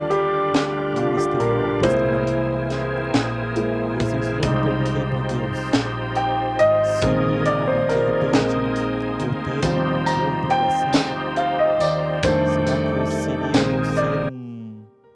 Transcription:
0.00 0.50 D#2 medium
0.00 1.81 D3 medium
0.00 1.39 G3 medium
0.00 1.81 G3 soft
0.00 1.39 D4 soft
0.00 1.81 D4 soft
0.00 0.97 F4 medium
0.00 1.81 F4 medium
0.00 0.11 D5 medium
0.10 0.93 G4 medium
0.10 closed hi-hat soft
0.53 1.36 D2 medium
0.53 snare medium
0.53 closed hi-hat medium
0.96 1.20 F4 medium
0.96 closed hi-hat soft
1.17 1.40 G4 medium
1.39 1.80 A#1 medium
1.39 1.79 G3 soft
1.39 1.79 D4 soft
1.39 1.79 F4 soft
1.39 1.80 A#4 medium
1.39 closed hi-hat soft
1.82 3.09 C2 loud
1.82 4.41 E3 medium
1.82 3.09 G#3 medium
1.82 3.09 A#3 soft
1.82 4.40 A#3 soft
1.82 4.40 C4 medium
1.82 3.09 E4 medium
1.82 4.40 G#4 medium
1.82 3.09 C5 medium
1.82 kick medium
1.82 closed hi-hat medium
2.27 closed hi-hat soft
2.70 snare soft
2.70 closed hi-hat soft
3.13 3.96 A#1 medium
3.13 snare medium
3.13 closed hi-hat medium
3.56 3.96 G#3 soft
3.56 3.96 A#3 soft
3.56 3.96 E4 soft
3.56 closed hi-hat soft
4.00 4.40 A#1 medium
4.00 kick medium
4.00 closed hi-hat soft
4.42 5.69 C2 medium
4.42 8.29 F3 medium
4.42 5.00 G3 medium
4.42 5.01 G#3 soft
4.42 7.00 C4 medium
4.42 5.01 D#4 medium
4.42 7.00 D#4 soft
4.42 7.00 G4 medium
4.42 kick loud
4.42 closed hi-hat medium
4.86 closed hi-hat soft
5.29 closed hi-hat soft
5.73 6.56 A#1 medium
5.73 snare medium
5.73 closed hi-hat medium
6.15 6.61 G5 medium
6.15 closed hi-hat soft
6.59 7.00 G#1 medium
6.59 7.49 D#5 loud
6.59 closed hi-hat soft
7.02 8.29 A#1 medium
7.02 7.60 D#3 medium
7.02 7.61 G#3 soft
7.02 9.60 A#3 soft
7.02 7.61 C4 medium
7.02 8.31 D#4 medium
7.02 9.60 G#4 medium
7.02 kick loud
7.02 closed hi-hat medium
7.46 7.68 D5 medium
7.46 closed hi-hat soft
7.67 7.90 C5 medium
7.89 8.31 A#4 medium
7.89 snare soft
7.89 closed hi-hat soft
8.31 9.16 A#1 medium
8.31 9.59 G#3 soft
8.31 12.20 C4 medium
8.31 9.59 C4 medium
8.31 9.58 D#4 medium
8.31 9.61 D#4 medium
8.31 9.59 A#4 medium
8.31 snare loud
8.31 closed hi-hat medium
8.76 closed hi-hat soft
9.19 9.60 D2 medium
9.19 closed hi-hat soft
9.62 10.89 D#2 medium
9.62 12.21 F3 medium
9.62 10.89 F3 medium
9.62 10.89 G3 soft
9.62 10.89 C4 medium
9.62 12.21 D#4 medium
9.62 13.50 G4 medium
9.62 kick medium
9.62 closed hi-hat medium
9.62 tambourine medium
10.06 10.47 A#5 medium
10.06 closed hi-hat soft
10.06 tambourine soft
10.50 11.40 G5 loud
10.50 closed hi-hat soft
10.93 11.76 D2 medium
10.93 snare loud
10.93 closed hi-hat medium
10.93 tambourine medium
11.36 11.57 F5 medium
11.36 closed hi-hat soft
11.59 11.81 D#5 medium
11.79 12.20 D#2 medium
11.79 12.21 D5 medium
11.79 closed hi-hat soft
11.79 tambourine medium
12.23 13.54 F2 loud
12.23 13.50 D#3 medium
12.23 14.30 D#3 medium
12.23 13.50 G3 medium
12.23 13.53 A3 medium
12.23 13.50 A3 soft
12.23 13.53 D4 medium
12.23 13.50 D4 medium
12.23 13.50 C5 medium
12.23 kick loud
12.23 closed hi-hat medium
12.23 tambourine medium
12.67 closed hi-hat soft
12.67 tambourine soft
13.10 closed hi-hat soft
13.53 14.30 A#1 medium
13.53 14.30 D#3 soft
13.53 14.30 G#3 soft
13.53 14.30 A#3 medium
13.53 14.30 C4 medium
13.53 14.30 G#4 medium
13.53 snare loud
13.53 closed hi-hat medium
13.53 tambourine loud
13.97 14.30 D5 medium
13.97 closed hi-hat soft

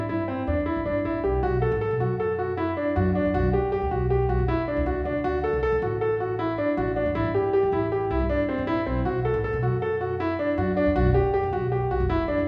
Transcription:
0.09 0.46 G1 medium
0.09 0.21 E4 medium
0.28 0.40 C4 medium
0.47 0.66 E2 medium
0.47 0.60 D4 medium
0.66 0.78 E4 medium
0.76 0.85 A1 medium
0.85 1.03 G1 medium
0.85 0.98 D4 medium
1.04 1.22 A1 medium
1.04 1.17 E4 medium
1.24 1.41 B1 medium
1.24 1.36 G4 medium
1.43 1.61 B1 medium
1.43 1.55 F#4 medium
1.62 1.74 A4 medium
1.71 1.81 A1 loud
1.81 1.93 A4 medium
1.91 2.00 B2 medium
2.00 2.73 F#2 medium
2.00 2.12 F#4 medium
2.20 2.32 A4 medium
2.39 2.51 F#4 medium
2.57 2.70 E4 medium
2.77 2.89 D4 medium
2.96 3.23 F#2 loud
2.96 3.08 F#4 medium
3.15 3.27 D4 medium
3.25 3.34 E2 medium
3.34 3.43 B1 loud
3.34 3.46 F#4 medium
3.43 3.62 F#1 medium
3.53 3.65 G4 medium
3.72 3.84 G4 medium
3.82 3.91 D2 medium
3.91 4.27 B1 medium
3.91 4.03 F#4 medium
4.10 4.22 G4 medium
4.29 4.38 B1 medium
4.29 4.41 F#4 medium
4.38 4.57 F#1 medium
4.48 4.60 E4 medium
4.68 4.80 D4 medium
4.77 4.85 D2 medium
4.86 4.95 D2 medium
4.86 4.99 F#4 medium
5.05 5.15 C2 medium
5.05 5.17 D4 medium
5.24 5.43 D2 loud
5.24 5.36 F#4 medium
5.44 5.56 A4 medium
5.53 5.62 C2 medium
5.63 5.75 A4 medium
5.72 5.81 D3 loud
5.82 6.54 A1 medium
5.82 5.94 F#4 medium
6.01 6.13 A4 medium
6.20 6.32 F#4 medium
6.39 6.51 E4 medium
6.58 6.70 D4 medium
6.77 7.04 A1 loud
6.77 6.89 F#4 medium
6.96 7.08 D4 medium
7.06 7.15 E2 medium
7.15 7.24 A1 medium
7.15 7.27 E4 medium
7.25 7.43 G1 medium
7.34 7.46 G4 medium
7.53 7.65 G4 medium
7.63 7.72 E2 medium
7.72 8.08 A1 medium
7.72 7.85 E4 medium
7.92 8.04 G4 medium
8.10 8.19 C2 medium
8.10 8.23 E4 medium
8.19 8.38 G1 medium
8.29 8.41 D4 medium
8.49 8.61 C4 medium
8.58 8.67 E2 medium
8.67 8.84 A1 medium
8.67 8.79 E4 medium
8.86 9.04 B1 medium
8.86 8.98 C4 medium
9.05 9.23 B1 medium
9.05 9.17 F#4 medium
9.25 9.37 A4 medium
9.34 9.43 A1 loud
9.44 9.56 A4 medium
9.53 9.62 B2 medium
9.62 10.34 F#2 medium
9.62 9.75 F#4 medium
9.82 9.94 A4 medium
10.01 10.13 F#4 medium
10.20 10.32 E4 medium
10.39 10.51 D4 medium
10.58 10.84 F#2 medium
10.58 10.70 F#4 medium
10.77 10.88 D4 medium
10.86 10.95 E2 medium
10.96 11.04 B1 loud
10.96 11.07 F#4 medium
11.06 11.23 F#1 medium
11.14 11.26 G4 medium
11.34 11.45 G4 medium
11.43 11.52 D2 medium
11.53 11.88 B1 medium
11.53 11.64 F#4 medium
11.72 11.84 G4 medium
11.91 11.99 B1 medium
11.91 12.03 F#4 medium
12.00 12.18 F#1 medium
12.10 12.21 E4 medium
12.28 12.40 D4 medium
12.38 12.46 D2 medium

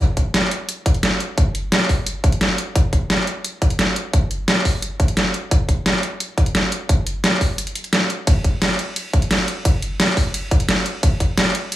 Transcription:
0.17 kick medium
0.17 closed hi-hat medium
0.34 snare loud
0.34 closed hi-hat loud
0.51 closed hi-hat medium
0.69 closed hi-hat loud
0.86 kick loud
0.86 closed hi-hat medium
0.94 closed hi-hat soft
1.03 snare loud
1.03 closed hi-hat loud
1.20 closed hi-hat medium
1.38 kick loud
1.38 closed hi-hat medium
1.55 closed hi-hat medium
1.72 snare loud
1.72 closed hi-hat medium
1.89 kick medium
1.89 open hi-hat medium
2.07 closed hi-hat loud
2.24 kick loud
2.24 closed hi-hat medium
2.32 closed hi-hat soft
2.41 snare loud
2.41 closed hi-hat medium
2.58 closed hi-hat medium
2.76 kick loud
2.76 closed hi-hat medium
2.93 kick medium
2.93 closed hi-hat medium
3.10 snare loud
3.10 closed hi-hat medium
3.27 closed hi-hat medium
3.45 closed hi-hat medium
3.62 kick loud
3.62 closed hi-hat medium
3.70 closed hi-hat soft
3.79 snare loud
3.79 closed hi-hat medium
3.96 closed hi-hat medium
4.13 kick loud
4.13 closed hi-hat medium
4.31 closed hi-hat medium
4.48 snare loud
4.48 closed hi-hat medium
4.65 kick medium
4.65 open hi-hat medium
4.82 closed hi-hat medium
5.00 kick medium
5.00 closed hi-hat medium
5.08 closed hi-hat soft
5.17 snare loud
5.17 closed hi-hat medium
5.34 closed hi-hat medium
5.51 kick loud
5.51 closed hi-hat medium
5.69 kick medium
5.69 closed hi-hat medium
5.86 snare loud
5.86 closed hi-hat medium
6.03 closed hi-hat medium
6.20 closed hi-hat medium
6.38 kick loud
6.38 closed hi-hat medium
6.46 closed hi-hat soft
6.55 snare loud
6.55 closed hi-hat medium
6.72 closed hi-hat medium
6.89 kick loud
6.89 closed hi-hat loud
7.07 closed hi-hat medium
7.24 snare loud
7.24 closed hi-hat loud
7.41 kick medium
7.41 open hi-hat medium
7.58 closed hi-hat loud
7.67 closed hi-hat soft
7.75 closed hi-hat medium
7.84 closed hi-hat soft
7.93 snare loud
7.93 closed hi-hat medium
8.10 closed hi-hat medium
8.27 kick loud
8.27 closed hi-hat loud
8.27 ride medium
8.44 kick medium
8.44 closed hi-hat medium
8.62 snare loud
8.62 closed hi-hat medium
8.62 ride medium
8.79 closed hi-hat medium
8.96 closed hi-hat loud
8.96 ride medium
9.13 kick loud
9.13 closed hi-hat medium
9.22 closed hi-hat soft
9.31 snare loud
9.31 closed hi-hat loud
9.31 ride medium
9.48 closed hi-hat medium
9.65 kick loud
9.65 closed hi-hat loud
9.65 ride medium
9.82 closed hi-hat medium
10.00 snare loud
10.00 closed hi-hat medium
10.00 ride medium
10.17 kick medium
10.17 open hi-hat medium
10.34 closed hi-hat loud
10.34 ride medium
10.51 kick loud
10.51 closed hi-hat medium
10.60 closed hi-hat soft
10.69 snare loud
10.69 closed hi-hat loud
10.69 ride medium
10.86 closed hi-hat medium
11.03 kick loud
11.03 closed hi-hat loud
11.03 ride medium
11.20 kick medium
11.20 closed hi-hat medium
11.38 snare loud
11.38 closed hi-hat loud
11.38 ride medium
11.55 closed hi-hat medium
11.72 closed hi-hat loud
11.72 ride medium

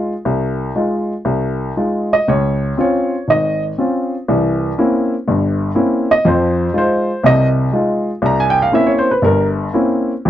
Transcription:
0.00 0.12 G#3 medium
0.00 0.12 D#4 soft
0.00 0.12 F4 medium
0.25 0.69 C2 medium
0.76 1.12 G#3 medium
0.76 1.12 D#4 soft
0.76 1.12 F4 medium
1.25 1.70 C2 medium
1.77 2.13 G#3 medium
1.77 2.13 D#4 soft
1.77 2.14 F4 medium
2.13 2.28 D#5 medium
2.28 2.71 C#2 medium
2.28 2.75 C#5 medium
2.77 3.14 C4 medium
2.77 3.14 C#4 soft
2.77 3.14 F4 medium
2.77 3.26 C#5 medium
3.28 3.71 G#1 medium
3.28 3.62 D#5 medium
3.78 4.13 C4 soft
3.78 4.14 C#4 soft
3.78 4.14 F4 medium
4.28 4.71 C2 medium
4.28 4.71 E3 medium
4.78 5.13 A#3 medium
4.78 5.13 C4 soft
4.78 5.13 C#4 soft
4.78 5.13 E4 medium
5.28 5.70 G1 medium
5.28 5.70 G2 medium
5.75 6.11 A#3 medium
5.75 6.11 C4 soft
5.75 6.11 C#4 soft
5.75 6.11 E4 medium
6.11 6.25 D#5 medium
6.25 6.68 F2 medium
6.25 6.68 F3 medium
6.25 6.72 C5 medium
6.74 7.10 G#3 medium
6.74 7.10 D#4 soft
6.74 7.10 F4 medium
6.78 7.22 C5 medium
7.24 7.67 C2 medium
7.24 7.67 C3 medium
7.24 7.46 D#5 medium
7.72 8.09 G#3 medium
7.72 8.09 D#4 medium
7.72 8.09 F4 medium
8.22 8.66 C2 medium
8.22 8.41 A#5 medium
8.40 8.57 G#5 medium
8.50 8.61 G5 medium
8.62 8.71 F5 medium
8.72 9.09 A#3 medium
8.72 9.09 C4 soft
8.72 9.09 C#4 medium
8.72 9.09 E4 medium
8.72 8.91 E5 medium
8.87 9.05 C#5 medium
8.99 9.11 C5 medium
9.11 9.21 B4 medium
9.22 9.67 G1 medium
9.22 9.68 G2 medium
9.22 9.45 A#4 medium
9.73 10.11 A#3 medium
9.73 10.11 C4 soft
9.73 10.11 C#4 medium
9.73 10.11 E4 medium
10.25 10.29 F2 medium
10.25 10.29 F3 medium

